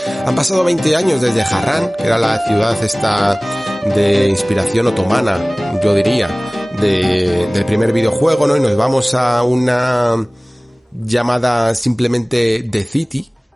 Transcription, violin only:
0.00 0.17 D5 medium
1.38 1.64 G5 loud
1.62 1.77 F5 loud
1.75 1.98 D5 medium
2.00 2.10 D5 medium
2.11 2.16 F5 medium
2.23 2.36 G5 loud
2.35 2.70 F5 loud
2.71 2.97 D5 medium
2.96 3.19 G5 medium
3.17 3.41 F5 loud
3.43 3.83 D#5 loud
3.82 4.04 D5 medium
4.16 4.27 C5 medium
4.29 5.07 B4 medium
5.26 5.34 C#5 medium
5.38 5.51 D5 medium
5.50 5.63 D#5 medium
5.62 5.73 F5 loud
5.74 6.23 D5 medium
6.22 7.03 D#5 medium
7.27 9.95 C5 medium

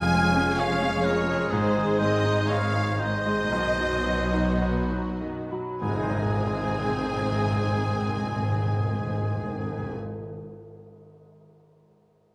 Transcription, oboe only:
0.00 0.61 F5 loud
0.60 1.06 C#5 loud
1.05 1.53 A#4 loud
1.51 1.98 G#4 medium
1.99 2.49 C5 medium
2.47 3.01 C#5 medium
2.99 5.21 C5 loud
5.82 9.95 G#4 medium

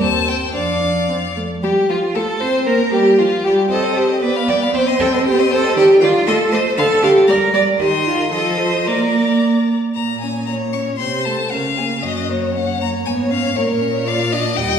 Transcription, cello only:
0.01 0.49 D#2 soft
0.56 1.04 F2 soft
1.10 1.57 F2 soft
1.63 1.91 G4 medium
1.90 2.17 F4 medium
2.15 2.42 A4 medium
2.41 2.68 C5 medium
2.66 2.92 A#4 medium
2.93 3.20 G4 medium
3.18 3.44 F4 medium
3.45 3.53 G4 medium
3.71 3.98 A4 medium
3.96 4.21 G4 medium
4.22 4.30 B4 medium
4.48 4.56 D5 medium
4.74 4.82 C5 medium
5.00 5.08 A4 medium
5.25 5.50 G4 medium
5.51 5.76 A4 loud
5.77 6.01 G4 medium
6.02 6.29 F4 medium
6.27 6.54 A4 medium
6.53 6.77 C5 loud
6.78 7.04 A4 loud
7.03 7.28 G4 loud
7.28 7.52 A#4 medium
7.53 7.61 D5 loud
7.80 7.88 G4 medium
8.06 8.32 F4 medium
8.32 8.60 A4 medium
8.59 8.88 C5 medium
8.86 9.41 A#4 medium
9.95 10.96 A#2 soft
11.00 11.51 C3 soft
11.52 12.04 C#3 soft
12.03 13.05 F#2 soft
13.06 13.58 G#2 soft
13.57 14.59 A#2 medium
14.58 14.79 D#2 medium

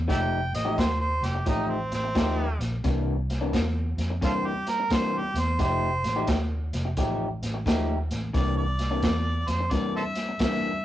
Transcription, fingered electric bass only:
0.09 0.50 F1 medium
0.53 0.75 A1 medium
0.78 1.19 D#2 medium
1.21 1.44 F1 medium
1.46 1.88 A1 medium
1.92 2.14 A1 medium
2.15 2.57 D#2 medium
2.59 2.82 A#1 medium
2.84 3.49 C2 medium
3.53 3.94 E2 medium
3.97 4.19 F2 medium
4.22 4.87 G2 medium
4.90 5.32 G2 medium
5.34 5.57 E2 medium
5.60 6.01 F1 medium
6.04 6.26 A1 medium
6.28 6.69 D#2 medium
6.73 6.95 F1 medium
6.97 7.38 A1 medium
7.42 7.64 A1 medium
7.66 8.07 D#2 medium
8.11 8.33 A1 medium
8.34 8.99 C2 loud
9.03 9.44 E2 medium
9.47 9.69 F2 medium
9.71 10.36 G2 medium
10.40 10.81 G2 medium

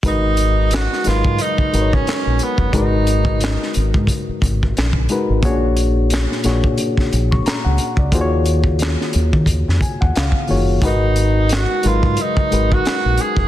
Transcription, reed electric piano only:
0.03 0.86 G#3 medium
0.03 0.86 D#4 medium
0.03 0.86 F#4 medium
0.03 0.87 A#4 medium
0.03 0.87 B4 medium
1.04 1.60 F#3 medium
1.04 1.60 G#3 medium
1.04 1.60 D#4 medium
1.04 1.61 A#4 medium
1.04 1.61 B4 medium
1.72 2.54 G#3 medium
1.72 2.55 D#4 medium
1.72 2.55 F#4 medium
1.72 2.56 A#4 medium
1.72 1.81 B4 medium
1.81 2.59 C#5 medium
2.73 3.82 G#3 medium
2.73 3.82 D#4 medium
2.73 3.82 F#4 medium
2.73 3.83 A#4 medium
2.73 3.83 B4 medium
5.10 5.37 G#3 medium
5.10 5.37 D#4 medium
5.10 5.38 F#4 medium
5.10 5.38 A#4 medium
5.10 5.38 B4 medium
5.43 6.25 A#2 loud
5.43 6.25 A#3 medium
5.43 5.51 C#4 medium
5.43 6.26 F#4 medium
5.43 6.26 G#4 medium
5.43 6.26 C#5 loud
5.50 6.29 D4 medium
6.44 6.99 A#2 medium
6.44 7.00 A#3 medium
6.44 7.00 D4 medium
6.44 7.00 F#4 medium
6.44 7.00 G#4 medium
6.44 7.01 C#5 medium
7.32 7.45 C#6 medium
7.46 7.64 A#5 medium
7.65 7.96 F#5 medium
7.99 8.30 D5 medium
8.12 9.21 D#3 loud
8.12 9.21 A#3 medium
8.12 9.21 F4 medium
8.12 9.21 F#4 medium
8.12 9.22 G#4 medium
8.12 8.21 C5 medium
8.21 9.25 C#5 loud
9.82 9.99 G#5 medium
10.01 10.14 F#5 medium
10.16 10.79 F5 medium
10.48 10.76 D#3 medium
10.48 10.76 A#3 medium
10.48 10.77 F4 medium
10.48 10.77 F#4 medium
10.48 10.77 G#4 medium
10.48 10.77 C#5 medium
10.82 11.64 G#3 medium
10.82 11.65 D#4 medium
10.82 11.65 F#4 medium
10.82 11.65 A#4 medium
10.82 11.66 B4 medium
11.84 12.39 F#3 medium
11.84 12.39 G#3 medium
11.84 12.39 D#4 medium
11.84 12.40 A#4 medium
11.84 12.40 B4 medium
12.51 13.33 G#3 medium
12.51 13.33 D#4 medium
12.51 13.34 F#4 medium
12.51 13.34 A#4 medium
12.51 13.34 B4 medium

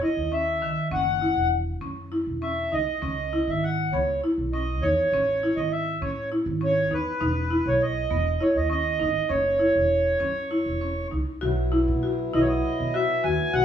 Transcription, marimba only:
0.02 0.21 E4 medium
0.32 0.51 C#4 medium
0.62 0.82 D#3 medium
0.91 1.11 C#4 medium
1.21 1.61 E4 medium
1.81 2.01 C#4 medium
2.12 2.32 E4 medium
2.42 2.62 C#4 medium
2.72 2.92 D#4 medium
3.02 3.22 C#4 medium
3.33 3.72 E4 medium
3.93 4.13 B3 medium
4.24 4.43 E4 medium
4.53 4.73 C#4 medium
4.83 5.03 D#4 medium
5.13 5.33 C#4 medium
5.43 5.82 E4 medium
6.02 6.21 C#4 medium
6.32 6.51 E4 medium
6.61 6.81 C#4 medium
6.91 7.11 D#4 medium
7.21 7.40 D#4 medium
7.50 7.90 E4 medium
8.11 8.30 B3 medium
8.41 8.60 E4 medium
8.70 8.89 C#4 medium
9.00 9.19 D#4 medium
9.29 9.49 C#4 medium
9.59 9.99 E4 medium
10.20 10.40 C#4 medium
10.51 10.71 E4 medium
10.81 11.01 C#4 medium
11.11 11.31 D#4 medium
11.41 11.61 F#4 medium
11.72 11.92 E4 medium
12.03 12.23 F#4 medium
12.33 12.73 E4 medium
12.94 13.14 F#4 medium
13.24 13.43 F#4 medium
13.54 13.64 F#4 medium

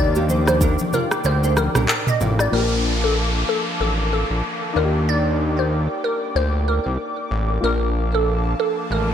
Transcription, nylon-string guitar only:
0.16 0.26 A#3 medium
0.16 0.25 G4 medium
0.30 0.43 D#4 medium
0.30 0.42 C5 medium
0.61 0.75 D4 medium
0.61 0.74 A#4 medium
0.94 1.07 F4 medium
0.94 1.06 D5 medium
1.44 1.54 D#4 medium
1.44 1.53 C5 medium
1.76 1.86 D4 medium
1.76 1.85 A#4 medium
2.21 2.34 F4 medium
2.21 2.34 D5 medium

